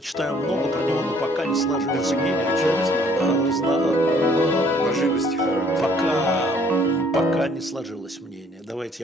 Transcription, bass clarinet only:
0, 0, Header, 1, 2, 480
1, 0, Start_track
1, 0, Tempo, 582524
1, 121, Time_signature, 3, 2, 24, 8
1, 7198, End_track
2, 0, Start_track
2, 0, Title_t, "Bass clarinet"
2, 0, Program_c, 0, 71
2, 240, Note_on_c, 0, 56, 45
2, 331, Note_off_c, 0, 56, 0
2, 723, Note_on_c, 0, 51, 58
2, 812, Note_off_c, 0, 51, 0
2, 837, Note_on_c, 0, 56, 66
2, 929, Note_off_c, 0, 56, 0
2, 1195, Note_on_c, 0, 56, 62
2, 1287, Note_off_c, 0, 56, 0
2, 1670, Note_on_c, 0, 54, 57
2, 1765, Note_off_c, 0, 54, 0
2, 2151, Note_on_c, 0, 51, 63
2, 2245, Note_off_c, 0, 51, 0
2, 2272, Note_on_c, 0, 54, 81
2, 2366, Note_off_c, 0, 54, 0
2, 2634, Note_on_c, 0, 54, 81
2, 2727, Note_off_c, 0, 54, 0
2, 3117, Note_on_c, 0, 54, 61
2, 3208, Note_off_c, 0, 54, 0
2, 3240, Note_on_c, 0, 52, 62
2, 3330, Note_off_c, 0, 52, 0
2, 3483, Note_on_c, 0, 59, 68
2, 3572, Note_off_c, 0, 59, 0
2, 3605, Note_on_c, 0, 51, 71
2, 3693, Note_off_c, 0, 51, 0
2, 3722, Note_on_c, 0, 54, 84
2, 3812, Note_off_c, 0, 54, 0
2, 3963, Note_on_c, 0, 56, 64
2, 4052, Note_off_c, 0, 56, 0
2, 4078, Note_on_c, 0, 54, 75
2, 4169, Note_off_c, 0, 54, 0
2, 4553, Note_on_c, 0, 54, 53
2, 4646, Note_off_c, 0, 54, 0
2, 4673, Note_on_c, 0, 52, 59
2, 4766, Note_off_c, 0, 52, 0
2, 4914, Note_on_c, 0, 61, 64
2, 5007, Note_off_c, 0, 61, 0
2, 5041, Note_on_c, 0, 51, 61
2, 5131, Note_off_c, 0, 51, 0
2, 5157, Note_on_c, 0, 54, 68
2, 5249, Note_off_c, 0, 54, 0
2, 5398, Note_on_c, 0, 58, 60
2, 5489, Note_off_c, 0, 58, 0
2, 5519, Note_on_c, 0, 54, 76
2, 5610, Note_off_c, 0, 54, 0
2, 5876, Note_on_c, 0, 52, 88
2, 6102, Note_off_c, 0, 52, 0
2, 7198, End_track
0, 0, End_of_file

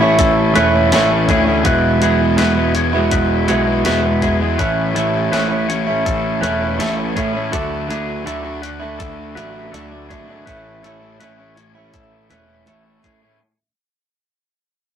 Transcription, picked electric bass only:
0, 0, Header, 1, 2, 480
1, 0, Start_track
1, 0, Key_signature, 3, "major"
1, 0, Tempo, 734394
1, 1078, Time_signature, 4, 2, 24, 8
1, 9776, End_track
2, 0, Start_track
2, 0, Title_t, "Picked electric bass"
2, 0, Program_c, 0, 34
2, 0, Note_on_c, 0, 33, 80
2, 103, Note_off_c, 0, 33, 0
2, 122, Note_on_c, 0, 33, 88
2, 351, Note_off_c, 0, 33, 0
2, 362, Note_on_c, 0, 28, 80
2, 591, Note_off_c, 0, 28, 0
2, 601, Note_on_c, 0, 33, 75
2, 830, Note_off_c, 0, 33, 0
2, 838, Note_on_c, 0, 38, 80
2, 1069, Note_off_c, 0, 38, 0
2, 1080, Note_on_c, 0, 28, 82
2, 1310, Note_off_c, 0, 28, 0
2, 1324, Note_on_c, 0, 28, 79
2, 1552, Note_off_c, 0, 28, 0
2, 1562, Note_on_c, 0, 28, 79
2, 2022, Note_off_c, 0, 28, 0
2, 2037, Note_on_c, 0, 28, 82
2, 2269, Note_off_c, 0, 28, 0
2, 2283, Note_on_c, 0, 35, 79
2, 2512, Note_off_c, 0, 35, 0
2, 2519, Note_on_c, 0, 28, 79
2, 2750, Note_off_c, 0, 28, 0
2, 2758, Note_on_c, 0, 40, 77
2, 2990, Note_off_c, 0, 40, 0
2, 3000, Note_on_c, 0, 33, 86
2, 3229, Note_off_c, 0, 33, 0
2, 3233, Note_on_c, 0, 33, 78
2, 3468, Note_off_c, 0, 33, 0
2, 3475, Note_on_c, 0, 33, 80
2, 3940, Note_off_c, 0, 33, 0
2, 3963, Note_on_c, 0, 33, 86
2, 4192, Note_off_c, 0, 33, 0
2, 4195, Note_on_c, 0, 28, 80
2, 4429, Note_off_c, 0, 28, 0
2, 4437, Note_on_c, 0, 33, 78
2, 4670, Note_off_c, 0, 33, 0
2, 4683, Note_on_c, 0, 45, 83
2, 4913, Note_off_c, 0, 45, 0
2, 4925, Note_on_c, 0, 38, 86
2, 5154, Note_off_c, 0, 38, 0
2, 5160, Note_on_c, 0, 38, 81
2, 5392, Note_off_c, 0, 38, 0
2, 5398, Note_on_c, 0, 38, 83
2, 5861, Note_off_c, 0, 38, 0
2, 5884, Note_on_c, 0, 38, 83
2, 6114, Note_off_c, 0, 38, 0
2, 6116, Note_on_c, 0, 33, 74
2, 6350, Note_off_c, 0, 33, 0
2, 6358, Note_on_c, 0, 38, 80
2, 6590, Note_off_c, 0, 38, 0
2, 6605, Note_on_c, 0, 32, 78
2, 6834, Note_off_c, 0, 32, 0
2, 6844, Note_on_c, 0, 33, 84
2, 7074, Note_off_c, 0, 33, 0
2, 7077, Note_on_c, 0, 33, 77
2, 7310, Note_off_c, 0, 33, 0
2, 7321, Note_on_c, 0, 33, 79
2, 7782, Note_off_c, 0, 33, 0
2, 7802, Note_on_c, 0, 33, 80
2, 8032, Note_off_c, 0, 33, 0
2, 8043, Note_on_c, 0, 28, 71
2, 8272, Note_off_c, 0, 28, 0
2, 8279, Note_on_c, 0, 33, 75
2, 8510, Note_off_c, 0, 33, 0
2, 8523, Note_on_c, 0, 45, 74
2, 8752, Note_off_c, 0, 45, 0
2, 9776, End_track
0, 0, End_of_file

